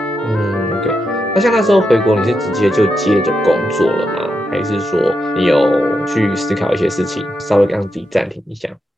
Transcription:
Already playing: bassoon D3, french horn D4, clarinet F4, oboe A4
0.18 oboe A#4
0.25 french horn D4, clarinet F4
0.35 oboe C5
0.52 bassoon A#2, french horn D4, clarinet F4, oboe D5, flute F5
0.72 oboe F5
0.80 french horn D4, clarinet F4
0.89 oboe E5
1.06 bassoon G2, french horn A#3, clarinet G4, oboe D5, flute G5
1.32 french horn A#3, clarinet G4, flute F5
1.59 bassoon A2, french horn A3, clarinet G4, oboe C#5, flute E5
1.80 oboe A4
1.87 french horn A3, clarinet G4
2.00 oboe G4
2.14 bassoon D3, french horn C4, clarinet F#4, oboe A4, flute F#5
2.36 oboe A#4
2.41 french horn C4, clarinet F#4
2.54 oboe C5
2.69 bassoon D3, french horn C4, clarinet F#4, oboe D5, flute F#5
2.91 oboe D#5
2.98 french horn C4, clarinet F#4
3.08 oboe D5
3.26 bassoon D3, french horn A#3, clarinet G4, oboe C5, flute G5
3.55 french horn A#3, clarinet G4, flute A5
3.85 bassoon D3, french horn A#3, clarinet G4, oboe A#4, flute A#5
4.07 oboe A4
4.15 french horn A#3, clarinet G4
4.28 oboe G4
4.46 bassoon D3, clarinet D4, french horn D4, oboe D4, flute F5

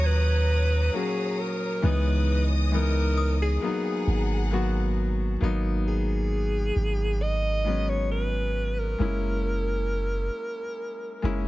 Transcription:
Already playing: 808-style bass D#2, grand piano A#2 F#3 A#3 C#4 D#4 F#4, string section C#5 A#5 D#6, synth bell F#6 A#6
0.04 alto saxophone B4, synth bell G#6
0.93 grand piano F#3 A#3 C#4 F#4, alto saxophone G#4
1.40 alto saxophone A#4
1.82 808-style bass C#2, grand piano E3 G#3 B3 D#4, alto saxophone B4, string section D#5 D#6
2.72 grand piano E3 G#3 B3 D#4, alto saxophone A#4
3.18 synth bell D#6
3.42 alto saxophone G#4
3.61 grand piano F#3 A#3 B3 D#4, string section G#4 F#5 A#5
4.07 808-style bass G#1
4.51 grand piano F#3 A#3 B3 F#4
5.41 808-style bass G#1, grand piano F#3 A#3 B3 D#4
5.88 alto saxophone G#4
6.76 808-style bass G#1
7.22 alto saxophone D#5
7.64 grand piano F#3 G#3 B3 C#4
7.89 alto saxophone C#5
8.11 alto saxophone B4
8.79 alto saxophone A#4
8.98 808-style bass F#1, grand piano G#3 A#3 C#4 E4
11.22 808-style bass F#1, grand piano G#3 A#3 C#4 E4

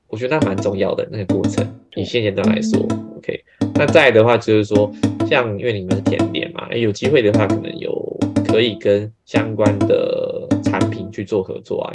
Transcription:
0.42 nylon-string guitar D4
0.58 nylon-string guitar E4
1.29 nylon-string guitar D4
1.44 nylon-string guitar D4
1.58 muted nylon-string guitar stroke
2.44 nylon-string guitar A3
2.74 nylon-string guitar D4
2.90 nylon-string guitar E4
3.61 nylon-string guitar D4
3.75 nylon-string guitar D4
3.88 muted nylon-string guitar stroke
4.75 nylon-string guitar D4
5.03 nylon-string guitar D4
5.20 nylon-string guitar E4
5.91 muted nylon-string guitar stroke
6.06 nylon-string guitar D4
6.19 nylon-string guitar E4
7.05 muted nylon-string guitar stroke
7.34 nylon-string guitar D4
7.50 nylon-string guitar E4
8.22 nylon-string guitar D4
8.36 nylon-string guitar D4
8.49 nylon-string guitar E4
9.36 nylon-string guitar D4
9.66 nylon-string guitar D4
9.81 nylon-string guitar E4
10.51 nylon-string guitar D4
10.66 nylon-string guitar D4
10.81 nylon-string guitar E4

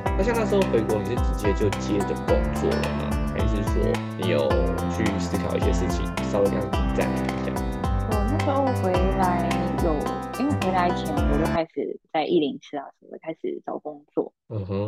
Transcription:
Already playing: five-string banjo B3 C4
0.06 cello C2, five-string banjo G3 E4, kick, shaker
0.22 shaker
0.34 five-string banjo B3, shaker
0.50 shaker
0.62 five-string banjo C4, finger snap, shaker
0.78 shaker
0.89 five-string banjo B3, shaker
1.05 shaker
1.17 five-string banjo C4, kick, shaker
1.33 shaker
1.39 shaker
1.44 five-string banjo E4, kick
1.60 cello G2, shaker
1.72 cello C2, five-string banjo C4, finger snap, shaker
1.88 shaker
2.00 five-string banjo B3, shaker
2.16 shaker
2.28 cello D2, five-string banjo F3 E4, kick, shaker
2.44 shaker
2.56 five-string banjo C4, shaker
2.71 five-string banjo D4, finger snap, shaker
2.84 five-string banjo A3, finger snap, shaker
2.99 shaker
3.11 five-string banjo D4, kick, shaker
3.27 shaker
3.39 cello A2, five-string banjo A3, kick, shaker
3.55 shaker
3.67 five-string banjo E4, kick, shaker
3.82 cello A2, shaker
3.94 five-string banjo A3, finger snap, shaker
4.11 shaker
4.22 cello A2, five-string banjo D4, shaker
4.39 shaker
4.50 cello F2, five-string banjo F3 F4, kick, shaker
4.66 shaker
4.78 five-string banjo C4, shaker
4.94 shaker
5.06 five-string banjo A3, finger snap, shaker
5.22 shaker
5.25 shaker
5.30 shaker
5.34 five-string banjo C4, shaker
5.44 shaker
5.50 shaker
5.62 cello F2, five-string banjo A3, kick, shaker
5.78 shaker
5.89 five-string banjo F4, kick, shaker
6.05 shaker
6.17 cello C2, five-string banjo A3, finger snap, shaker
6.33 shaker
6.45 cello C2, five-string banjo C4, shaker
6.61 shaker
6.73 cello C2, five-string banjo E3 G4, kick, shaker
6.89 shaker
7.01 five-string banjo B3, shaker
7.16 finger snap, shaker
7.19 finger snap
7.25 five-string banjo C4, finger snap
7.29 finger snap, shaker
7.34 finger snap
7.38 finger snap
7.45 shaker
7.56 five-string banjo B3, kick, shaker
7.72 shaker
7.84 cello G2, five-string banjo C4, kick, shaker
8.00 shaker
8.11 five-string banjo G4, kick, shaker
8.27 cello G2, shaker
8.39 five-string banjo C4, finger snap, shaker
8.56 shaker
8.67 cello G2, five-string banjo B3
8.76 shaker
8.84 shaker
8.94 cello C2, five-string banjo E3 G4, kick, shaker
9.11 shaker
9.22 five-string banjo B3, shaker
9.39 shaker
9.50 five-string banjo C4, finger snap, shaker
9.67 shaker
9.78 five-string banjo B3, kick, shaker
10.01 shaker
10.06 five-string banjo C4, shaker
10.22 shaker
10.33 five-string banjo G4, shaker
10.50 cello G2, shaker
10.61 cello C2, five-string banjo C4, finger snap, shaker
10.78 shaker
10.89 five-string banjo B3
11.06 shaker
11.17 cello D2, five-string banjo F3, string quartet E4 D5, kick, shaker
11.33 shaker
11.45 five-string banjo D4, shaker

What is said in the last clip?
那像那时候回国，你是直接就接着工作了吗？还是说你有去思考一些事情，稍微让自己暂停一下？我那时候回来有，因为回来前我就开始在一零四啊什么开始找工作，嗯哼。